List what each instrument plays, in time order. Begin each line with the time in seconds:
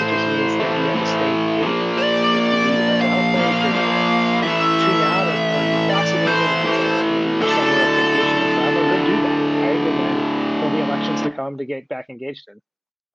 Already playing: distorted electric guitar A2 E3 A3, lead electric guitar C5
0.60 distorted electric guitar A2 E3 A3
0.94 distorted electric guitar A2 E3 A3
1.63 distorted electric guitar A#2 F3 A#3
1.98 lead electric guitar D5
3.01 lead electric guitar F5
3.36 distorted electric guitar A#2 F3 A#3
3.72 distorted electric guitar A#2 F3 A#3
4.43 distorted electric guitar A2 E3 A3, lead electric guitar E5
5.89 lead electric guitar D5
6.26 distorted electric guitar A2 E3 A3, lead electric guitar C5
6.64 distorted electric guitar A2 E3 A3
7.41 distorted electric guitar D2 A2 D3, lead electric guitar A4